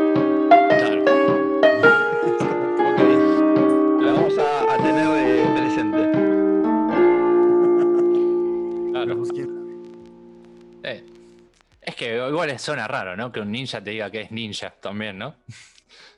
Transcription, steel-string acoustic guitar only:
0.00 0.12 D#3 medium
0.00 1.83 D#4 medium
0.00 0.51 G4 medium
0.14 0.68 G3 medium
0.14 1.09 C#4 soft
0.52 1.84 G4 medium
0.71 1.24 A#2 medium
1.10 1.83 C#4 medium
1.28 1.81 G3 medium
1.84 2.37 A#2 medium
1.84 2.78 G#4 medium
2.22 2.96 F4 medium
2.40 2.94 F3 medium
2.40 2.96 D4 medium
2.79 2.96 G#4 medium
2.97 3.52 D#3 medium
2.97 3.55 G3 medium
2.97 3.56 C#4 medium
2.97 3.34 D#4 medium
2.97 3.97 G4 medium
3.35 4.14 D#4 medium
3.56 4.12 G3 medium
3.56 4.15 C#4 medium
3.98 4.17 G4 medium
4.18 4.76 F3 medium
4.18 4.39 G4 medium
4.39 4.59 A4 medium
4.61 5.24 A4 medium
4.81 5.41 C4 medium
4.81 5.91 D#4 medium
5.25 5.37 G4 medium
5.37 6.89 A4 medium
5.47 6.10 C3 medium
5.93 6.85 D#4 medium
6.16 6.63 G3 medium
6.64 6.88 A3 medium
6.88 11.41 A#2 medium
6.88 11.43 F3 medium
6.93 11.44 D4 medium
6.93 11.45 F4 medium
6.93 11.45 G#4 medium

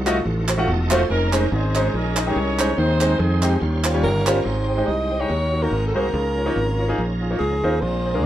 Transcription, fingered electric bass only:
0.00 0.19 C2 loud
0.25 0.69 A1 loud
0.68 1.03 E1 loud
1.10 1.45 F1 loud
1.52 1.87 G#1 loud
1.94 2.29 A#1 medium
2.36 2.72 C2 loud
2.78 3.13 D#2 loud
3.19 3.55 F2 loud
3.62 4.05 D#2 medium
4.03 4.39 G1 loud
4.45 4.81 G#1 medium
4.88 5.23 C2 medium
5.30 5.65 D#2 medium
5.71 5.92 G#1 loud
5.95 6.11 C2 medium
6.13 6.49 C#2 medium
6.56 6.92 G#1 medium
6.98 7.34 A#1 medium
7.40 7.60 C#2 medium
7.64 7.79 D#2 medium
7.82 8.24 A#1 medium

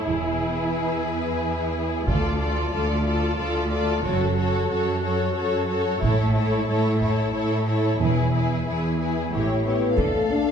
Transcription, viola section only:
0.00 2.06 E4 soft
2.06 2.38 F4 soft
2.39 2.70 F4 soft
2.71 3.03 F4 soft
3.05 3.36 F4 soft
3.37 3.69 F4 soft
3.70 4.03 F4 soft
4.04 4.36 F#4 soft
4.37 4.69 F#4 soft
4.70 5.01 F#4 soft
5.02 5.34 F#4 soft
5.35 5.67 F#4 soft
5.69 6.01 F#4 soft
6.02 6.33 E4 soft
6.34 6.66 E4 soft
6.68 7.00 E4 soft
7.01 7.32 E4 soft
7.33 7.66 E4 soft
7.67 7.98 E4 soft
7.99 8.31 E4 soft
8.32 8.64 E4 soft
8.65 8.97 E4 soft
8.98 9.31 E4 soft
9.32 9.64 E4 soft
9.65 9.97 E4 soft
9.97 10.28 A4 soft

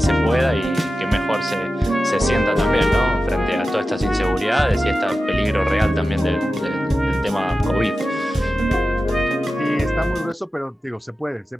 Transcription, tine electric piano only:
0.01 1.39 G3 medium
0.01 1.39 C4 medium
0.01 1.40 C#4 medium
0.06 1.41 F4 medium
2.18 2.53 G#3 medium
2.18 2.54 A#3 medium
2.18 2.55 D#4 medium
2.23 2.56 G4 loud
2.54 2.89 G#3 medium
2.54 2.90 A#3 medium
2.54 2.91 D#4 medium
2.59 2.92 G4 medium
2.91 3.26 G#3 medium
2.91 3.27 A#3 medium
2.91 3.27 C4 medium
2.96 3.28 F4 medium
3.27 4.64 G#3 medium
3.27 4.65 A#3 medium
3.27 4.66 C4 medium
3.32 4.66 F#4 medium
4.71 5.74 G#3 medium
4.71 5.75 A#3 medium
4.71 5.76 C4 medium
4.76 5.77 D#4 medium
5.80 6.15 G#3 medium
5.80 6.16 C4 medium
5.80 6.17 C#4 medium
5.85 6.17 G4 medium
6.17 6.26 G3 medium
6.17 7.54 C4 medium
6.17 7.55 C#4 medium
6.22 7.57 G#3 medium
6.22 7.56 D#4 medium
7.61 8.64 G#3 medium
7.61 8.65 A#3 medium
7.61 8.66 C#4 medium
7.66 8.66 A#4 medium
8.69 9.04 G#3 medium
8.69 9.05 A#3 medium
8.69 9.06 C4 medium
8.74 9.07 F4 medium
9.05 10.32 C3 medium
9.05 10.32 G#3 medium
9.05 10.32 A#3 medium
9.09 10.32 F4 medium

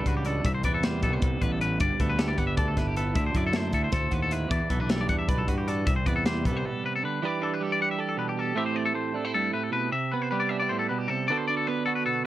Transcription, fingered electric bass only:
0.06 0.41 C#2 medium
0.45 0.63 C2 loud
0.64 1.04 E2 medium
1.03 1.21 C2 medium
1.22 1.40 C2 medium
1.41 1.77 A1 medium
1.80 1.89 G1 medium
2.00 2.35 D2 medium
2.38 2.56 G1 medium
2.58 2.75 D2 medium
2.77 3.12 G1 medium
3.15 3.33 D2 medium
3.34 3.73 F#2 medium
3.73 3.91 D2 medium
3.92 4.10 D2 medium
4.12 4.47 D#2 medium
4.50 4.60 E2 medium
4.71 5.06 B1 medium
5.09 5.27 E2 medium
5.28 5.46 B1 medium
5.49 5.84 G2 medium
5.87 6.04 C2 medium
6.06 6.47 E2 medium
6.45 6.63 C2 medium

